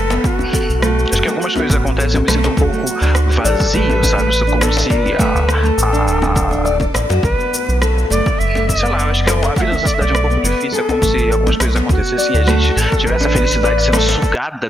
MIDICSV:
0, 0, Header, 1, 6, 480
1, 0, Start_track
1, 0, Key_signature, 2, "minor"
1, 0, Tempo, 582524
1, 198, Time_signature, 4, 2, 24, 8
1, 11826, End_track
2, 0, Start_track
2, 0, Title_t, "Native American-style wooden flute"
2, 0, Program_c, 0, 77
2, 0, Note_on_c, 0, 69, 103
2, 216, Note_on_c, 0, 66, 95
2, 228, Note_off_c, 0, 69, 0
2, 687, Note_off_c, 0, 66, 0
2, 694, Note_on_c, 0, 66, 84
2, 1853, Note_off_c, 0, 66, 0
2, 2130, Note_on_c, 0, 69, 90
2, 2171, Note_on_c, 0, 66, 98
2, 2179, Note_off_c, 0, 69, 0
2, 2842, Note_on_c, 0, 69, 103
2, 2854, Note_off_c, 0, 66, 0
2, 3084, Note_on_c, 0, 71, 117
2, 3097, Note_off_c, 0, 69, 0
2, 3805, Note_on_c, 0, 69, 105
2, 3817, Note_off_c, 0, 71, 0
2, 4037, Note_off_c, 0, 69, 0
2, 4042, Note_on_c, 0, 71, 107
2, 4531, Note_off_c, 0, 71, 0
2, 4531, Note_on_c, 0, 71, 88
2, 4564, Note_on_c, 0, 69, 96
2, 4572, Note_off_c, 0, 71, 0
2, 5724, Note_off_c, 0, 69, 0
2, 5960, Note_on_c, 0, 71, 112
2, 6406, Note_off_c, 0, 71, 0
2, 6680, Note_on_c, 0, 74, 101
2, 6914, Note_on_c, 0, 76, 108
2, 6926, Note_off_c, 0, 74, 0
2, 7156, Note_on_c, 0, 74, 97
2, 7169, Note_off_c, 0, 76, 0
2, 7637, Note_off_c, 0, 74, 0
2, 7893, Note_on_c, 0, 78, 103
2, 7924, Note_on_c, 0, 76, 112
2, 7933, Note_off_c, 0, 78, 0
2, 8130, Note_on_c, 0, 74, 109
2, 8143, Note_off_c, 0, 76, 0
2, 8192, Note_on_c, 0, 76, 89
2, 8204, Note_off_c, 0, 74, 0
2, 8254, Note_on_c, 0, 74, 112
2, 8266, Note_off_c, 0, 76, 0
2, 8609, Note_on_c, 0, 71, 96
2, 8621, Note_off_c, 0, 74, 0
2, 8853, Note_on_c, 0, 68, 87
2, 8865, Note_off_c, 0, 71, 0
2, 8977, Note_off_c, 0, 68, 0
2, 8977, Note_on_c, 0, 69, 87
2, 9565, Note_off_c, 0, 69, 0
2, 9818, Note_on_c, 0, 66, 105
2, 10531, Note_on_c, 0, 69, 103
2, 10544, Note_off_c, 0, 66, 0
2, 10770, Note_on_c, 0, 71, 111
2, 10782, Note_off_c, 0, 69, 0
2, 11490, Note_off_c, 0, 71, 0
2, 11490, Note_on_c, 0, 71, 107
2, 11518, Note_on_c, 0, 69, 116
2, 11526, Note_off_c, 0, 71, 0
2, 11826, Note_off_c, 0, 69, 0
2, 11826, End_track
3, 0, Start_track
3, 0, Title_t, "Nylon-string guitar"
3, 0, Program_c, 1, 24
3, 86, Note_on_c, 1, 59, 74
3, 427, Note_off_c, 1, 59, 0
3, 437, Note_on_c, 1, 69, 81
3, 666, Note_off_c, 1, 69, 0
3, 679, Note_on_c, 1, 57, 97
3, 1034, Note_off_c, 1, 57, 0
3, 1046, Note_on_c, 1, 57, 67
3, 1110, Note_off_c, 1, 57, 0
3, 1283, Note_on_c, 1, 59, 73
3, 1625, Note_off_c, 1, 59, 0
3, 1637, Note_on_c, 1, 69, 79
3, 1866, Note_off_c, 1, 69, 0
3, 1877, Note_on_c, 1, 57, 107
3, 2118, Note_off_c, 1, 57, 0
3, 2248, Note_on_c, 1, 57, 67
3, 2311, Note_off_c, 1, 57, 0
3, 2486, Note_on_c, 1, 62, 77
3, 2827, Note_off_c, 1, 62, 0
3, 2838, Note_on_c, 1, 74, 76
3, 3067, Note_off_c, 1, 74, 0
3, 3078, Note_on_c, 1, 57, 101
3, 3433, Note_off_c, 1, 57, 0
3, 3443, Note_on_c, 1, 57, 75
3, 3508, Note_off_c, 1, 57, 0
3, 3685, Note_on_c, 1, 62, 78
3, 4026, Note_off_c, 1, 62, 0
3, 4036, Note_on_c, 1, 74, 86
3, 4266, Note_off_c, 1, 74, 0
3, 4274, Note_on_c, 1, 57, 111
3, 4632, Note_off_c, 1, 57, 0
3, 4642, Note_on_c, 1, 57, 78
3, 4708, Note_off_c, 1, 57, 0
3, 4884, Note_on_c, 1, 62, 72
3, 5224, Note_off_c, 1, 62, 0
3, 5234, Note_on_c, 1, 62, 74
3, 5351, Note_off_c, 1, 62, 0
3, 5363, Note_on_c, 1, 62, 98
3, 5471, Note_off_c, 1, 62, 0
3, 5478, Note_on_c, 1, 74, 102
3, 5594, Note_off_c, 1, 74, 0
3, 5607, Note_on_c, 1, 74, 80
3, 5713, Note_off_c, 1, 74, 0
3, 5845, Note_on_c, 1, 66, 98
3, 5952, Note_off_c, 1, 66, 0
3, 6085, Note_on_c, 1, 59, 72
3, 6426, Note_off_c, 1, 59, 0
3, 6440, Note_on_c, 1, 69, 84
3, 6668, Note_off_c, 1, 69, 0
3, 6677, Note_on_c, 1, 57, 90
3, 7033, Note_off_c, 1, 57, 0
3, 7045, Note_on_c, 1, 57, 74
3, 7109, Note_off_c, 1, 57, 0
3, 7287, Note_on_c, 1, 59, 77
3, 7627, Note_off_c, 1, 59, 0
3, 7640, Note_on_c, 1, 69, 74
3, 7868, Note_off_c, 1, 69, 0
3, 7880, Note_on_c, 1, 57, 104
3, 8235, Note_off_c, 1, 57, 0
3, 8246, Note_on_c, 1, 57, 73
3, 8310, Note_off_c, 1, 57, 0
3, 8488, Note_on_c, 1, 59, 80
3, 8828, Note_off_c, 1, 59, 0
3, 8836, Note_on_c, 1, 69, 89
3, 9066, Note_off_c, 1, 69, 0
3, 9080, Note_on_c, 1, 57, 102
3, 9435, Note_off_c, 1, 57, 0
3, 9449, Note_on_c, 1, 57, 75
3, 9512, Note_off_c, 1, 57, 0
3, 9684, Note_on_c, 1, 59, 78
3, 9797, Note_off_c, 1, 59, 0
3, 10036, Note_on_c, 1, 74, 77
3, 10266, Note_off_c, 1, 74, 0
3, 10274, Note_on_c, 1, 57, 110
3, 10632, Note_off_c, 1, 57, 0
3, 10644, Note_on_c, 1, 57, 76
3, 10709, Note_off_c, 1, 57, 0
3, 10879, Note_on_c, 1, 62, 76
3, 11223, Note_off_c, 1, 62, 0
3, 11232, Note_on_c, 1, 74, 86
3, 11464, Note_off_c, 1, 74, 0
3, 11473, Note_on_c, 1, 57, 112
3, 11826, Note_off_c, 1, 57, 0
3, 11826, End_track
4, 0, Start_track
4, 0, Title_t, "Analog synth bass"
4, 0, Program_c, 2, 38
4, 0, Note_on_c, 2, 30, 83
4, 152, Note_off_c, 2, 30, 0
4, 572, Note_on_c, 2, 35, 86
4, 871, Note_off_c, 2, 35, 0
4, 923, Note_on_c, 2, 30, 82
4, 1013, Note_off_c, 2, 30, 0
4, 1402, Note_on_c, 2, 33, 106
4, 1830, Note_off_c, 2, 33, 0
4, 1881, Note_on_c, 2, 35, 78
4, 2057, Note_off_c, 2, 35, 0
4, 2121, Note_on_c, 2, 38, 94
4, 2212, Note_off_c, 2, 38, 0
4, 2484, Note_on_c, 2, 38, 89
4, 2787, Note_off_c, 2, 38, 0
4, 2840, Note_on_c, 2, 33, 84
4, 2931, Note_off_c, 2, 33, 0
4, 3077, Note_on_c, 2, 33, 85
4, 3988, Note_off_c, 2, 33, 0
4, 4407, Note_on_c, 2, 38, 91
4, 4708, Note_off_c, 2, 38, 0
4, 4759, Note_on_c, 2, 33, 77
4, 4999, Note_on_c, 2, 26, 92
4, 5011, Note_off_c, 2, 33, 0
4, 5668, Note_off_c, 2, 26, 0
4, 5722, Note_on_c, 2, 33, 79
4, 5812, Note_off_c, 2, 33, 0
4, 5850, Note_on_c, 2, 42, 82
4, 5928, Note_off_c, 2, 42, 0
4, 5960, Note_on_c, 2, 35, 100
4, 6051, Note_off_c, 2, 35, 0
4, 6333, Note_on_c, 2, 35, 88
4, 6631, Note_off_c, 2, 35, 0
4, 6680, Note_on_c, 2, 30, 86
4, 6771, Note_off_c, 2, 30, 0
4, 6923, Note_on_c, 2, 30, 84
4, 7830, Note_off_c, 2, 30, 0
4, 8249, Note_on_c, 2, 35, 88
4, 8549, Note_off_c, 2, 35, 0
4, 8598, Note_on_c, 2, 30, 85
4, 8690, Note_off_c, 2, 30, 0
4, 9080, Note_on_c, 2, 33, 106
4, 9509, Note_off_c, 2, 33, 0
4, 9562, Note_on_c, 2, 35, 76
4, 9737, Note_off_c, 2, 35, 0
4, 9800, Note_on_c, 2, 38, 99
4, 9892, Note_off_c, 2, 38, 0
4, 10169, Note_on_c, 2, 38, 88
4, 10469, Note_off_c, 2, 38, 0
4, 10517, Note_on_c, 2, 33, 83
4, 10610, Note_off_c, 2, 33, 0
4, 10758, Note_on_c, 2, 33, 81
4, 11668, Note_off_c, 2, 33, 0
4, 11826, End_track
5, 0, Start_track
5, 0, Title_t, "Djembe"
5, 85, Note_on_c, 9, 62, 72
5, 167, Note_off_c, 9, 62, 0
5, 322, Note_on_c, 9, 64, 89
5, 405, Note_off_c, 9, 64, 0
5, 1282, Note_on_c, 9, 63, 75
5, 1290, Note_on_c, 9, 64, 97
5, 1364, Note_off_c, 9, 63, 0
5, 1372, Note_off_c, 9, 64, 0
5, 1765, Note_on_c, 9, 64, 94
5, 1774, Note_on_c, 9, 62, 56
5, 1847, Note_off_c, 9, 64, 0
5, 1856, Note_off_c, 9, 62, 0
5, 1881, Note_on_c, 9, 62, 67
5, 1963, Note_off_c, 9, 62, 0
5, 2012, Note_on_c, 9, 62, 71
5, 2094, Note_off_c, 9, 62, 0
5, 2486, Note_on_c, 9, 63, 38
5, 2568, Note_off_c, 9, 63, 0
5, 3210, Note_on_c, 9, 63, 77
5, 3292, Note_off_c, 9, 63, 0
5, 3323, Note_on_c, 9, 63, 76
5, 3329, Note_on_c, 9, 64, 101
5, 3405, Note_off_c, 9, 63, 0
5, 3411, Note_off_c, 9, 64, 0
5, 3800, Note_on_c, 9, 62, 67
5, 3883, Note_off_c, 9, 62, 0
5, 3929, Note_on_c, 9, 62, 68
5, 4011, Note_off_c, 9, 62, 0
5, 4168, Note_on_c, 9, 64, 88
5, 4251, Note_off_c, 9, 64, 0
5, 5125, Note_on_c, 9, 63, 77
5, 5129, Note_on_c, 9, 64, 101
5, 5207, Note_off_c, 9, 63, 0
5, 5211, Note_off_c, 9, 64, 0
5, 5602, Note_on_c, 9, 64, 85
5, 5610, Note_on_c, 9, 62, 42
5, 5610, Note_on_c, 9, 63, 64
5, 5684, Note_off_c, 9, 64, 0
5, 5692, Note_off_c, 9, 63, 0
5, 5693, Note_off_c, 9, 62, 0
5, 5722, Note_on_c, 9, 62, 66
5, 5804, Note_off_c, 9, 62, 0
5, 5851, Note_on_c, 9, 62, 61
5, 5933, Note_off_c, 9, 62, 0
5, 6333, Note_on_c, 9, 63, 32
5, 6415, Note_off_c, 9, 63, 0
5, 7048, Note_on_c, 9, 63, 70
5, 7131, Note_off_c, 9, 63, 0
5, 7161, Note_on_c, 9, 63, 77
5, 7161, Note_on_c, 9, 64, 89
5, 7243, Note_off_c, 9, 64, 0
5, 7244, Note_off_c, 9, 63, 0
5, 7644, Note_on_c, 9, 62, 70
5, 7726, Note_off_c, 9, 62, 0
5, 7768, Note_on_c, 9, 62, 65
5, 7850, Note_off_c, 9, 62, 0
5, 8011, Note_on_c, 9, 64, 86
5, 8093, Note_off_c, 9, 64, 0
5, 8972, Note_on_c, 9, 64, 77
5, 8975, Note_on_c, 9, 63, 82
5, 9055, Note_off_c, 9, 64, 0
5, 9057, Note_off_c, 9, 63, 0
5, 9449, Note_on_c, 9, 62, 58
5, 9451, Note_on_c, 9, 64, 82
5, 9531, Note_off_c, 9, 62, 0
5, 9534, Note_off_c, 9, 64, 0
5, 9560, Note_on_c, 9, 62, 64
5, 9643, Note_off_c, 9, 62, 0
5, 9690, Note_on_c, 9, 62, 65
5, 9773, Note_off_c, 9, 62, 0
5, 10171, Note_on_c, 9, 63, 29
5, 10253, Note_off_c, 9, 63, 0
5, 10884, Note_on_c, 9, 63, 72
5, 10966, Note_off_c, 9, 63, 0
5, 11000, Note_on_c, 9, 63, 77
5, 11002, Note_on_c, 9, 64, 91
5, 11082, Note_off_c, 9, 63, 0
5, 11084, Note_off_c, 9, 64, 0
5, 11482, Note_on_c, 9, 62, 69
5, 11564, Note_off_c, 9, 62, 0
5, 11608, Note_on_c, 9, 62, 72
5, 11690, Note_off_c, 9, 62, 0
5, 11826, End_track
6, 0, Start_track
6, 0, Title_t, "Drums"
6, 92, Note_on_c, 9, 82, 31
6, 175, Note_off_c, 9, 82, 0
6, 199, Note_on_c, 9, 36, 123
6, 206, Note_on_c, 9, 82, 46
6, 282, Note_off_c, 9, 36, 0
6, 288, Note_off_c, 9, 82, 0
6, 334, Note_on_c, 9, 82, 23
6, 417, Note_off_c, 9, 82, 0
6, 439, Note_on_c, 9, 36, 106
6, 447, Note_on_c, 9, 82, 82
6, 522, Note_off_c, 9, 36, 0
6, 530, Note_off_c, 9, 82, 0
6, 577, Note_on_c, 9, 82, 35
6, 660, Note_off_c, 9, 82, 0
6, 679, Note_on_c, 9, 37, 79
6, 687, Note_on_c, 9, 82, 45
6, 761, Note_off_c, 9, 37, 0
6, 770, Note_off_c, 9, 82, 0
6, 816, Note_on_c, 9, 82, 23
6, 899, Note_off_c, 9, 82, 0
6, 927, Note_on_c, 9, 82, 90
6, 1009, Note_off_c, 9, 82, 0
6, 1057, Note_on_c, 9, 82, 34
6, 1139, Note_off_c, 9, 82, 0
6, 1169, Note_on_c, 9, 82, 42
6, 1252, Note_off_c, 9, 82, 0
6, 1297, Note_on_c, 9, 82, 23
6, 1379, Note_off_c, 9, 82, 0
6, 1399, Note_on_c, 9, 36, 113
6, 1409, Note_on_c, 9, 82, 80
6, 1482, Note_off_c, 9, 36, 0
6, 1491, Note_off_c, 9, 82, 0
6, 1537, Note_on_c, 9, 82, 35
6, 1620, Note_off_c, 9, 82, 0
6, 1648, Note_on_c, 9, 82, 43
6, 1730, Note_off_c, 9, 82, 0
6, 1776, Note_on_c, 9, 82, 24
6, 1858, Note_off_c, 9, 82, 0
6, 1880, Note_on_c, 9, 37, 81
6, 1888, Note_on_c, 9, 82, 78
6, 1962, Note_off_c, 9, 37, 0
6, 1971, Note_off_c, 9, 82, 0
6, 2014, Note_on_c, 9, 82, 34
6, 2097, Note_off_c, 9, 82, 0
6, 2119, Note_on_c, 9, 36, 121
6, 2124, Note_on_c, 9, 82, 47
6, 2202, Note_off_c, 9, 36, 0
6, 2207, Note_off_c, 9, 82, 0
6, 2253, Note_on_c, 9, 82, 23
6, 2336, Note_off_c, 9, 82, 0
6, 2364, Note_on_c, 9, 82, 83
6, 2446, Note_off_c, 9, 82, 0
6, 2492, Note_on_c, 9, 82, 34
6, 2575, Note_off_c, 9, 82, 0
6, 2594, Note_on_c, 9, 37, 73
6, 2602, Note_on_c, 9, 82, 45
6, 2676, Note_off_c, 9, 37, 0
6, 2685, Note_off_c, 9, 82, 0
6, 2733, Note_on_c, 9, 82, 24
6, 2816, Note_off_c, 9, 82, 0
6, 2844, Note_on_c, 9, 82, 84
6, 2926, Note_off_c, 9, 82, 0
6, 2968, Note_on_c, 9, 36, 110
6, 2973, Note_on_c, 9, 82, 36
6, 3050, Note_off_c, 9, 36, 0
6, 3056, Note_off_c, 9, 82, 0
6, 3086, Note_on_c, 9, 82, 47
6, 3168, Note_off_c, 9, 82, 0
6, 3218, Note_on_c, 9, 82, 22
6, 3300, Note_off_c, 9, 82, 0
6, 3320, Note_on_c, 9, 36, 64
6, 3326, Note_on_c, 9, 82, 87
6, 3402, Note_off_c, 9, 36, 0
6, 3409, Note_off_c, 9, 82, 0
6, 3454, Note_on_c, 9, 82, 35
6, 3536, Note_off_c, 9, 82, 0
6, 3568, Note_on_c, 9, 82, 46
6, 3650, Note_off_c, 9, 82, 0
6, 3697, Note_on_c, 9, 82, 23
6, 3779, Note_off_c, 9, 82, 0
6, 3802, Note_on_c, 9, 37, 76
6, 3810, Note_on_c, 9, 82, 75
6, 3884, Note_off_c, 9, 37, 0
6, 3892, Note_off_c, 9, 82, 0
6, 3939, Note_on_c, 9, 82, 33
6, 4022, Note_off_c, 9, 82, 0
6, 4039, Note_on_c, 9, 36, 119
6, 4049, Note_on_c, 9, 82, 44
6, 4122, Note_off_c, 9, 36, 0
6, 4131, Note_off_c, 9, 82, 0
6, 4177, Note_on_c, 9, 82, 22
6, 4260, Note_off_c, 9, 82, 0
6, 4280, Note_on_c, 9, 36, 110
6, 4288, Note_on_c, 9, 82, 88
6, 4363, Note_off_c, 9, 36, 0
6, 4370, Note_off_c, 9, 82, 0
6, 4418, Note_on_c, 9, 82, 34
6, 4501, Note_off_c, 9, 82, 0
6, 4520, Note_on_c, 9, 37, 75
6, 4529, Note_on_c, 9, 82, 42
6, 4603, Note_off_c, 9, 37, 0
6, 4611, Note_off_c, 9, 82, 0
6, 4658, Note_on_c, 9, 82, 23
6, 4740, Note_off_c, 9, 82, 0
6, 4767, Note_on_c, 9, 82, 81
6, 4849, Note_off_c, 9, 82, 0
6, 4897, Note_on_c, 9, 82, 34
6, 4979, Note_off_c, 9, 82, 0
6, 5008, Note_on_c, 9, 82, 45
6, 5091, Note_off_c, 9, 82, 0
6, 5137, Note_on_c, 9, 82, 23
6, 5220, Note_off_c, 9, 82, 0
6, 5240, Note_on_c, 9, 36, 108
6, 5246, Note_on_c, 9, 82, 77
6, 5323, Note_off_c, 9, 36, 0
6, 5329, Note_off_c, 9, 82, 0
6, 5376, Note_on_c, 9, 82, 34
6, 5458, Note_off_c, 9, 82, 0
6, 5489, Note_on_c, 9, 82, 46
6, 5571, Note_off_c, 9, 82, 0
6, 5607, Note_on_c, 9, 36, 65
6, 5619, Note_on_c, 9, 82, 22
6, 5690, Note_off_c, 9, 36, 0
6, 5701, Note_off_c, 9, 82, 0
6, 5724, Note_on_c, 9, 37, 71
6, 5732, Note_on_c, 9, 82, 77
6, 5806, Note_off_c, 9, 37, 0
6, 5814, Note_off_c, 9, 82, 0
6, 5861, Note_on_c, 9, 82, 35
6, 5943, Note_off_c, 9, 82, 0
6, 5959, Note_on_c, 9, 36, 115
6, 5971, Note_on_c, 9, 82, 41
6, 6041, Note_off_c, 9, 36, 0
6, 6053, Note_off_c, 9, 82, 0
6, 6099, Note_on_c, 9, 82, 21
6, 6182, Note_off_c, 9, 82, 0
6, 6212, Note_on_c, 9, 82, 83
6, 6294, Note_off_c, 9, 82, 0
6, 6338, Note_on_c, 9, 82, 34
6, 6420, Note_off_c, 9, 82, 0
6, 6441, Note_on_c, 9, 37, 72
6, 6449, Note_on_c, 9, 82, 42
6, 6523, Note_off_c, 9, 37, 0
6, 6531, Note_off_c, 9, 82, 0
6, 6578, Note_on_c, 9, 82, 21
6, 6661, Note_off_c, 9, 82, 0
6, 6690, Note_on_c, 9, 82, 83
6, 6772, Note_off_c, 9, 82, 0
6, 6808, Note_on_c, 9, 36, 111
6, 6817, Note_on_c, 9, 82, 33
6, 6890, Note_off_c, 9, 36, 0
6, 6900, Note_off_c, 9, 82, 0
6, 6928, Note_on_c, 9, 82, 41
6, 7010, Note_off_c, 9, 82, 0
6, 7058, Note_on_c, 9, 82, 22
6, 7141, Note_off_c, 9, 82, 0
6, 7160, Note_on_c, 9, 36, 60
6, 7167, Note_on_c, 9, 82, 76
6, 7242, Note_off_c, 9, 36, 0
6, 7250, Note_off_c, 9, 82, 0
6, 7297, Note_on_c, 9, 82, 32
6, 7380, Note_off_c, 9, 82, 0
6, 7409, Note_on_c, 9, 82, 46
6, 7492, Note_off_c, 9, 82, 0
6, 7536, Note_on_c, 9, 82, 23
6, 7619, Note_off_c, 9, 82, 0
6, 7642, Note_on_c, 9, 37, 76
6, 7650, Note_on_c, 9, 82, 72
6, 7724, Note_off_c, 9, 37, 0
6, 7732, Note_off_c, 9, 82, 0
6, 7779, Note_on_c, 9, 82, 34
6, 7861, Note_off_c, 9, 82, 0
6, 7880, Note_on_c, 9, 36, 108
6, 7889, Note_on_c, 9, 82, 44
6, 7963, Note_off_c, 9, 36, 0
6, 7971, Note_off_c, 9, 82, 0
6, 8020, Note_on_c, 9, 82, 21
6, 8103, Note_off_c, 9, 82, 0
6, 8120, Note_on_c, 9, 36, 98
6, 8129, Note_on_c, 9, 82, 74
6, 8202, Note_off_c, 9, 36, 0
6, 8212, Note_off_c, 9, 82, 0
6, 8257, Note_on_c, 9, 82, 35
6, 8339, Note_off_c, 9, 82, 0
6, 8361, Note_on_c, 9, 37, 73
6, 8369, Note_on_c, 9, 82, 44
6, 8443, Note_off_c, 9, 37, 0
6, 8452, Note_off_c, 9, 82, 0
6, 8497, Note_on_c, 9, 82, 22
6, 8580, Note_off_c, 9, 82, 0
6, 8609, Note_on_c, 9, 82, 83
6, 8691, Note_off_c, 9, 82, 0
6, 8740, Note_on_c, 9, 82, 32
6, 8822, Note_off_c, 9, 82, 0
6, 8851, Note_on_c, 9, 82, 45
6, 8933, Note_off_c, 9, 82, 0
6, 8977, Note_on_c, 9, 82, 22
6, 9060, Note_off_c, 9, 82, 0
6, 9080, Note_on_c, 9, 36, 102
6, 9088, Note_on_c, 9, 82, 78
6, 9162, Note_off_c, 9, 36, 0
6, 9171, Note_off_c, 9, 82, 0
6, 9216, Note_on_c, 9, 82, 31
6, 9298, Note_off_c, 9, 82, 0
6, 9327, Note_on_c, 9, 82, 44
6, 9410, Note_off_c, 9, 82, 0
6, 9455, Note_on_c, 9, 82, 23
6, 9538, Note_off_c, 9, 82, 0
6, 9559, Note_on_c, 9, 37, 76
6, 9568, Note_on_c, 9, 82, 70
6, 9642, Note_off_c, 9, 37, 0
6, 9650, Note_off_c, 9, 82, 0
6, 9697, Note_on_c, 9, 82, 31
6, 9779, Note_off_c, 9, 82, 0
6, 9800, Note_on_c, 9, 36, 114
6, 9808, Note_on_c, 9, 82, 42
6, 9883, Note_off_c, 9, 36, 0
6, 9890, Note_off_c, 9, 82, 0
6, 9936, Note_on_c, 9, 82, 21
6, 10018, Note_off_c, 9, 82, 0
6, 10046, Note_on_c, 9, 82, 72
6, 10129, Note_off_c, 9, 82, 0
6, 10175, Note_on_c, 9, 82, 33
6, 10257, Note_off_c, 9, 82, 0
6, 10280, Note_on_c, 9, 37, 70
6, 10289, Note_on_c, 9, 82, 41
6, 10363, Note_off_c, 9, 37, 0
6, 10371, Note_off_c, 9, 82, 0
6, 10418, Note_on_c, 9, 82, 21
6, 10500, Note_off_c, 9, 82, 0
6, 10529, Note_on_c, 9, 82, 79
6, 10611, Note_off_c, 9, 82, 0
6, 10648, Note_on_c, 9, 36, 109
6, 10659, Note_on_c, 9, 82, 33
6, 10731, Note_off_c, 9, 36, 0
6, 10741, Note_off_c, 9, 82, 0
6, 10770, Note_on_c, 9, 82, 42
6, 10852, Note_off_c, 9, 82, 0
6, 10899, Note_on_c, 9, 82, 22
6, 10981, Note_off_c, 9, 82, 0
6, 11000, Note_on_c, 9, 36, 60
6, 11008, Note_on_c, 9, 82, 74
6, 11083, Note_off_c, 9, 36, 0
6, 11090, Note_off_c, 9, 82, 0
6, 11136, Note_on_c, 9, 82, 32
6, 11218, Note_off_c, 9, 82, 0
6, 11248, Note_on_c, 9, 82, 42
6, 11330, Note_off_c, 9, 82, 0
6, 11376, Note_on_c, 9, 82, 21
6, 11458, Note_off_c, 9, 82, 0
6, 11480, Note_on_c, 9, 37, 74
6, 11488, Note_on_c, 9, 82, 78
6, 11562, Note_off_c, 9, 37, 0
6, 11571, Note_off_c, 9, 82, 0
6, 11618, Note_on_c, 9, 82, 32
6, 11700, Note_off_c, 9, 82, 0
6, 11720, Note_on_c, 9, 36, 108
6, 11731, Note_on_c, 9, 82, 44
6, 11802, Note_off_c, 9, 36, 0
6, 11813, Note_off_c, 9, 82, 0
6, 11826, End_track
0, 0, End_of_file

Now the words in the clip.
Acho que algumas coisas acontecem eu me sinto um pouco vazio, sabe? Isso Como se a, a- a- Sei lá, eu acho que a vida nessa cidade é um pouco difícil. É como se algumas coisas acontecessem e a gente tivesse a felicidade sendo sugada